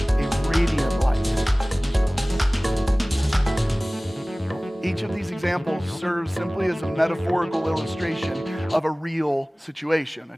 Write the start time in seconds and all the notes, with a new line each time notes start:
Already playing: A3 E4 G#4
0.08 F#2 A3 E4 F#4 C#5, kick, closed hi-hat, shekere, shaker
0.21 F#1 A3, snare, shekere
0.31 F#1 F#2, snare, open hi-hat, cowbell, shaker, shekere
0.44 C#3, closed hi-hat, shekere
0.55 F#3, kick, snare, clap, closed hi-hat, shekere, shaker
0.67 F#2, snare, closed hi-hat, shekere
0.78 F#1 E3 A3 E4 F#4 C#5, cross-stick, open hi-hat, shaker, shekere
0.90 F#3, closed hi-hat, shekere
1.01 kick, closed hi-hat, cowbell, shekere, shaker
1.14 F#2, snare, shekere
1.24 F#1 A2, snare, open hi-hat, shaker, shekere
1.37 F#2 A3 E4 F#4 C#5, snare, closed hi-hat, shaker, shekere
1.47 F#2, kick, snare, clap, closed hi-hat, shekere, shaker
1.60 A3, snare, cowbell, shaker, shekere
1.71 F#1 F#2, cross-stick, open hi-hat, shekere, shaker
1.83 C#3, snare, closed hi-hat, shekere
1.94 F#3 A3 E4 F#4 C#5, kick, closed hi-hat, shekere, shaker
2.06 F#1 F#2, closed hi-hat, shekere
2.17 F#1 E3, snare, open hi-hat, cowbell, shekere
2.30 F#3, closed hi-hat, shekere
2.41 kick, snare, clap, closed hi-hat, shekere, shaker
2.53 F#2, snare, closed hi-hat, shekere
2.64 F#1 A2 A3 E4 F#4 C#5, cross-stick, open hi-hat, shaker, shekere
2.76 F#2, closed hi-hat, shekere
2.87 F#2 A3 E4 F#4 C#5, kick, closed hi-hat, high tom, cowbell, shaker, shekere
3.00 A3, snare, closed hi-hat, high tom, shekere
3.10 C#2 E2, snare, open hi-hat, shaker, shekere
3.17 snare, shaker
3.23 snare, closed hi-hat, mid tom, shekere, shaker
3.28 snare, shaker
3.34 F#3, kick, snare, clap, closed hi-hat, mid tom, shekere
3.46 F#2 A3 E4 F#4 E5, snare, closed hi-hat, cowbell, shaker, shekere
3.57 E1 A2 A3 E4 F#4 C#5, cross-stick, snare, mid tom, open hi-hat, shaker, shekere
3.69 F#2, snare, closed hi-hat, mid tom, shaker, shekere
3.81 F#2 F#3 A3 E4 F#4 A4 C#5, crash
3.93 A3
4.04 F#2
4.16 C#3
4.27 F#3
4.39 F#2
4.50 E3 A3 E4 F#4 C#5, cross-stick
4.63 F#3
4.86 F#2
4.97 A2
5.09 F#2 A3 E4 F#4 C#5
5.20 F#2
5.32 A3
5.43 F#2, cross-stick
5.56 C#3
5.67 F#3 A3 E4 F#4 C#5
5.79 F#2
5.90 E3
6.02 F#3
6.25 F#2
6.36 A2 A3 E4 F#4 C#5, cross-stick
6.49 F#2
6.60 F#2 A3 E4 F#4 C#5
6.72 A3
6.83 F#2 A3 E4 F#4 C#5
6.95 C#3
7.06 F#3
7.18 F#2
7.29 E3, cross-stick
7.42 F#3
7.53 A3 E4 F#4 C#5, shekere
7.64 F#2, shekere
7.76 A2, shekere
7.88 F#2, shekere
7.99 F#2, shekere
8.11 A3, shekere
8.22 F#2 A3 E4 F#4 C#5, cross-stick, shekere
8.35 C#3, shekere
8.46 F#3, shekere
8.58 F#2, shekere
8.69 E3, shekere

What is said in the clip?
a radiant light that dispels darkness. Amen? Each of these examples serves simply as a metaphorical illustration of a real situation, a